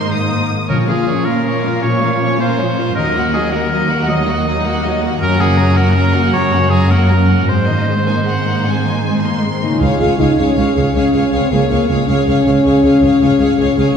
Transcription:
Already playing: cello section G#2, harp G#2 D#3 A#3 D#4 A#4, viola section A#3, violin section D#4 C6, oboe C5
0.12 harp A#4, violin section D#6
0.31 harp A#3
0.50 harp A#4
0.69 harp A#2, cello section A#2, timpani A#2, viola section F3, violin section C#4 C#5, oboe A#4
0.89 harp F3, viola section A#3, violin section F4 F5, oboe G#4
1.07 viola section F3, harp C#4, violin section C#4 C#5
1.25 viola section A#3, violin section F4 F5, oboe A#4, harp A#4
1.44 viola section F3, harp A#3, violin section C#4 C#5
1.63 viola section A#3, violin section F4 F5, harp A#4
1.81 harp A#2, viola section F3, violin section C#4 C#5, oboe C#5
2.01 harp F3, viola section A#3, violin section F4 F5
2.19 viola section F3, violin section C#4 C#5, harp C#4
2.38 viola section A#3, violin section F4 F5, harp A#4, oboe C5
2.58 viola section F3, harp A#3, violin section C#4 C#5
2.77 viola section A#3, violin section F4 F5, harp A#4
2.95 cello section D#2, harp D#3, viola section F#3, violin section D#4 D#5, oboe A#4
3.15 viola section A#3, harp D#4, violin section F#4 F#5
3.33 viola section F#3, violin section D#4 D#5, harp F#4, oboe G#4
3.52 viola section A#3, violin section F#4 F#5, oboe A#4, harp A#4
3.71 viola section F#3, harp A#3, violin section D#4 D#5
3.90 viola section A#3, violin section F#4 F#5, harp A#4
4.09 harp D#3, viola section F#3, violin section D#4 D#5, oboe D#5
4.28 viola section A#3, harp D#4, violin section F#4 F#5
4.46 viola section F#3, violin section D#4 D#5, harp F#4
4.64 viola section A#3, violin section F#4 F#5, harp A#4
4.82 viola section F#3, harp A#3, violin section D#4 D#5
5.02 viola section A#3, violin section F#4 F#5, harp A#4
5.19 cello section F#2, harp F#2, viola section F#3, violin section C#4 A#5, oboe A#4
5.38 harp C#3, viola section A#3, violin section F#4 F#5, oboe G#4
5.58 viola section F#3, violin section C#4 A#5, harp F#4
5.75 violin section F#4 F#5, oboe A#4, harp A#4
5.79 viola section A#3
5.95 viola section F#3, harp A#3, violin section C#4 A#5
6.14 viola section A#3, violin section F#4 F#5, harp A#4
6.33 harp F#2, viola section F#3, violin section C#4 A#5, oboe C#5
6.53 harp C#3, viola section A#3, violin section F#4 F#5
6.70 viola section F#3, violin section C#4 A#5, harp F#4, oboe G#4
6.90 viola section A#3, violin section F#4 F#5, oboe A#4
7.09 viola section F#3, harp A#3, violin section C#4 A#5
7.28 viola section A#3, violin section F#4 F#5, harp A#4
7.48 harp G#2, cello section G#2, viola section G#3, violin section C4 C5, oboe C5
7.67 harp D#3, viola section A#3, violin section D#4 D#5
7.86 viola section G#3, violin section C4 C5, harp D#4
8.05 viola section A#3, violin section D#4 G#5, harp A#4
8.25 viola section G#3, harp A#3, violin section C4 F#5
8.45 viola section A#3, harp A#4
8.49 violin section D#4
8.65 harp G#2, viola section G#3, violin section C4 G#5
8.84 harp D#3, viola section A#3, violin section D#4
9.03 viola section G#3, violin section C4, harp D#4
9.23 viola section A#3, violin section D#4 C6, harp A#4
9.42 viola section G#3, harp A#3, violin section C4
9.61 harp C#3 A#4, viola section A#3, french horn section D#4, violin section D#4
9.68 harp C#4
9.72 harp F4
9.77 french horn section F4, harp G#4, viola section G#4
9.81 cello section C#2, double bass section C#2, violin section C#5 F5
9.99 cello section C#2, double bass section C#2, viola section G#4, violin section C#5 F5
10.18 cello section C#2, double bass section C#2, french horn section D#4, viola section G#4, violin section C#5 F5
10.37 double bass section C#2, cello section C#2, french horn section C#4, viola section G#4, violin section C#5 F5
10.55 double bass section C#2, cello section C#2, viola section G#4, violin section C#5 F5
10.75 cello section C#2, double bass section C#2, viola section G#4, violin section C#5 F5
10.94 double bass section C#2, cello section C#2, french horn section C#4, viola section G#4, violin section C#5 F5
11.12 double bass section C#2, cello section C#2, viola section G#4, violin section C#5 F5
11.31 double bass section C#2, cello section C#2, french horn section C4, viola section G#4, violin section C#5 F5
11.50 double bass section C#2, cello section C#2, french horn section A#3, viola section G#4, violin section C#5 F5
11.69 double bass section C#2, cello section C#2, viola section G#4, violin section C#5 F5
11.88 cello section C#2, double bass section C#2, french horn section G#3, viola section G#4, violin section C#5 F5
12.07 cello section C#2, double bass section C#2, french horn section C#4, viola section G#4, violin section C#5 F5
12.28 double bass section C#2, cello section C#2, viola section G#4, violin section C#5 F5
12.46 cello section C#2, double bass section C#2, viola section G#4, violin section C#5 F5
12.64 cello section C#2, double bass section C#2, viola section G#4, violin section C#5 F5
12.83 double bass section C#2, cello section C#2, viola section G#4, violin section C#5 F5
13.02 double bass section C#2, cello section C#2, viola section G#4, violin section C#5 F5
13.21 cello section C#2, double bass section C#2, viola section G#4, violin section C#5 F5
13.39 double bass section C#2, cello section C#2, viola section G#4, violin section C#5 F5
13.58 double bass section C#2, cello section C#2, viola section G#4, violin section C#5 F5
13.76 double bass section C#2, cello section C#2, viola section G#4, violin section C#5 F5

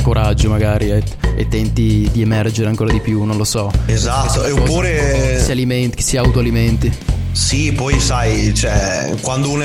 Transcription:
0.00 fingered electric bass C2, closed hi-hat
0.24 closed hi-hat
0.40 fingered electric bass F1, kick, closed hi-hat
0.82 fingered electric bass G1, closed hi-hat
1.07 closed hi-hat
1.24 fingered electric bass A1, kick, cross-stick, closed hi-hat
1.65 fingered electric bass A1, closed hi-hat
1.90 closed hi-hat
2.07 kick, closed hi-hat
2.33 cross-stick
2.49 closed hi-hat
2.74 closed hi-hat
2.90 kick, cross-stick, closed hi-hat
3.32 closed hi-hat
3.58 closed hi-hat
3.74 fingered electric bass A#1, kick, closed hi-hat
4.15 fingered electric bass A1, closed hi-hat
4.41 closed hi-hat
4.57 fingered electric bass A#1, kick, cross-stick, closed hi-hat
4.99 fingered electric bass A#1, cross-stick, closed hi-hat
5.24 closed hi-hat
5.41 kick, closed hi-hat
5.83 closed hi-hat
6.08 closed hi-hat
6.24 fingered electric bass A#1, kick, cross-stick, closed hi-hat
6.67 fingered electric bass C2, closed hi-hat
6.93 closed hi-hat
7.08 fingered electric bass F1, kick, closed hi-hat
7.50 fingered electric bass G1, closed hi-hat
7.76 closed hi-hat
7.92 fingered electric bass A1, kick, cross-stick, closed hi-hat
8.35 fingered electric bass A1, closed hi-hat
8.60 closed hi-hat
8.76 kick, closed hi-hat
9.18 closed hi-hat
9.43 closed hi-hat

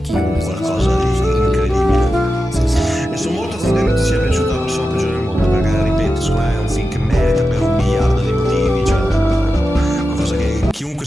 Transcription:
Already playing: nylon-string guitar D3, grand piano A5
0.09 upright bass E2, nylon-string guitar E3, grand piano E4, string section D5 F#5
0.13 nylon-string guitar G3 D4 F#4, grand piano D5 F#5, string section E6
0.35 upright bass E2
0.58 alto flute E4
0.79 upright bass B1, nylon-string guitar G3 D4, alto flute G4
1.00 upright bass B1, nylon-string guitar B2
1.24 alto flute A4
1.45 nylon-string guitar G3 D4 F#4
1.68 alto flute G4
1.85 upright bass B1, nylon-string guitar B2 A3 D4, grand piano D4 A4, string section B4 F5 A5 D6
1.89 nylon-string guitar F4, grand piano B4 F5
2.11 upright bass B1, alto flute F4
2.54 upright bass B1, nylon-string guitar G#3 D4, alto flute E4
2.73 upright bass E2, nylon-string guitar E3, grand piano D4 F5, string section D5 G#5 E6
2.77 grand piano G#4 E5
3.20 nylon-string guitar G#3 D4 F4
3.61 upright bass A1, nylon-string guitar A2 G3 C4 E4, grand piano C4 G4 A4, string section C4 G5 A5
3.66 alto flute G4, grand piano E5
3.86 upright bass A1, alto flute B4
4.28 upright bass E2, nylon-string guitar G3 C4 E4, alto flute A4
4.50 upright bass E2, nylon-string guitar E3, alto flute G4
4.94 nylon-string guitar G3 C4 E4
5.34 upright bass F#1, grand piano C#4 F#4, string section C#5 F#5 E6
5.38 nylon-string guitar F#2 E3 A3 C#4, alto flute F#4, grand piano A4 E5
5.60 upright bass F#1, alto flute E4
6.03 upright bass C#2, nylon-string guitar A3 D#4 G4, alto flute F4
6.23 upright bass F1, nylon-string guitar F3, grand piano D#4 G4 A4, string section A4 F5 G5 D#6
6.28 grand piano F5
6.48 upright bass A1
6.70 upright bass G1, nylon-string guitar A3 D#4 G4
6.91 upright bass F1
7.11 upright bass E1, nylon-string guitar E3 B3 D4 G4, string section B3 E5 D6, grand piano D4 G4 B4, kick, cross-stick, snare
7.17 grand piano E5
7.34 upright bass E1, snare
7.57 alto flute E4, snare
7.78 upright bass B1, nylon-string guitar B3 D4 G4, alto flute G4, kick, cross-stick, snare
8.00 upright bass B1, nylon-string guitar B2, kick, snare
8.22 alto flute A4, snare
8.44 nylon-string guitar B3 D4 G4, snare
8.66 alto flute G4, kick, cross-stick, snare
8.85 upright bass G1, nylon-string guitar G2 F3 B3 D4, grand piano D4 G4, string section F6, kick, snare
8.89 grand piano B4 F6
9.10 upright bass G1, alto flute E4, snare
9.31 cross-stick, snare
9.53 upright bass D2, nylon-string guitar F3 B3 D4, kick, snare
9.57 alto flute D4
9.75 upright bass D2, nylon-string guitar D3, kick, cross-stick, snare
9.97 snare
10.19 nylon-string guitar F3 B3 D4, snare
10.41 kick, snare
10.62 upright bass C2, nylon-string guitar C3 G3 B3 E4, grand piano G4 B4 E5, alto flute G4, string section E5 E6, kick, cross-stick, snare

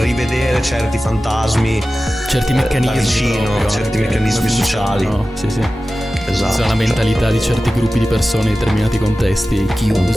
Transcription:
Already playing: sub bass C#2, string quartet C#3 G#3 F4, grand piano C#4 G#4 C#5
0.03 grand piano C#4, violin F5, kick, closed hi-hat
0.16 grand piano G#4
0.28 grand piano C#4, closed hi-hat
0.41 grand piano C#5, closed hi-hat
0.54 grand piano C#4, kick, clap, closed hi-hat
0.67 grand piano G#4
0.80 grand piano C#4, closed hi-hat
0.92 grand piano C#5, closed hi-hat
1.05 grand piano C#4, kick, closed hi-hat
1.18 grand piano G#4
1.30 grand piano C#4, closed hi-hat
1.43 grand piano C#5, closed hi-hat
1.56 grand piano C#4, kick, clap, closed hi-hat
1.69 grand piano G#4
1.81 grand piano C#4, violin F#5, closed hi-hat
1.94 grand piano C#5, closed hi-hat
2.07 sub bass F#1, string quartet A#3 F#4, grand piano A#3, kick, closed hi-hat
2.20 grand piano F#4
2.32 grand piano A#3, closed hi-hat
2.45 grand piano A#4, closed hi-hat
2.57 grand piano A#3, kick, clap, closed hi-hat
2.70 grand piano F#4
2.83 grand piano A#3, closed hi-hat
2.96 grand piano A#4, closed hi-hat
3.08 grand piano A#3, violin D#5, kick, closed hi-hat
3.21 grand piano F#4
3.34 grand piano A#3, closed hi-hat
3.46 grand piano A#4, closed hi-hat
3.59 grand piano A#3, violin C#5, kick, clap, closed hi-hat
3.72 grand piano F#4
3.85 grand piano A#3, closed hi-hat
3.98 grand piano A#4, closed hi-hat
4.10 grand piano A#3, violin F#5, kick, closed hi-hat
4.23 grand piano F#4
4.36 grand piano A#3, closed hi-hat
4.48 grand piano A#4, closed hi-hat
4.61 grand piano A#3, kick, clap, closed hi-hat
4.74 grand piano F#4
4.87 grand piano A#3, closed hi-hat
4.99 grand piano A#4, closed hi-hat
5.12 grand piano A#3, kick, closed hi-hat
5.25 grand piano F#4
5.37 grand piano C#4, closed hi-hat
5.50 grand piano F#4, closed hi-hat
5.62 grand piano F#4, kick, clap, closed hi-hat
5.75 grand piano C#4
5.88 grand piano A#3, violin F5, closed hi-hat
6.01 grand piano C#5, closed hi-hat
6.13 sub bass A#1, grand piano A#3, string quartet F4, kick, closed hi-hat
6.26 grand piano F4
6.39 grand piano A#3, closed hi-hat
6.51 grand piano A#4, closed hi-hat
6.64 grand piano A#3, kick, clap, closed hi-hat
6.77 grand piano F4
6.90 grand piano A#3, closed hi-hat
7.02 grand piano A#4, closed hi-hat
7.15 grand piano A#3, violin D#5, kick, closed hi-hat
7.28 grand piano F4
7.40 grand piano A#3, closed hi-hat
7.53 grand piano A#4, closed hi-hat
7.65 grand piano A#3, violin C#5, kick, clap, closed hi-hat
7.78 grand piano F4
7.91 grand piano A#3, closed hi-hat
8.04 grand piano A#4, closed hi-hat
8.17 grand piano A#3, violin F5, kick, closed hi-hat
8.30 grand piano F4
8.43 grand piano A#3, closed hi-hat
8.55 grand piano A#4, closed hi-hat
8.68 grand piano A#3, kick, clap, closed hi-hat
8.81 grand piano F4
8.93 grand piano A#3, closed hi-hat
9.06 grand piano A#4, closed hi-hat
9.18 grand piano A#3, kick, closed hi-hat
9.31 grand piano F4
9.44 grand piano A#3, closed hi-hat
9.57 grand piano A#4, closed hi-hat
9.69 grand piano A#3, kick, clap, closed hi-hat
9.82 grand piano F4
9.95 grand piano A#3, violin F5, closed hi-hat
10.08 grand piano A#4, closed hi-hat

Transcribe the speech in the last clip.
rivedere certi fantasmi, certi meccanismi, eh, vicino, proprio, certi meccanismi sociali. Sì, sì. Esatto, la mentalità cioè, di certi gruppi di persone in determinati contesti chiusi.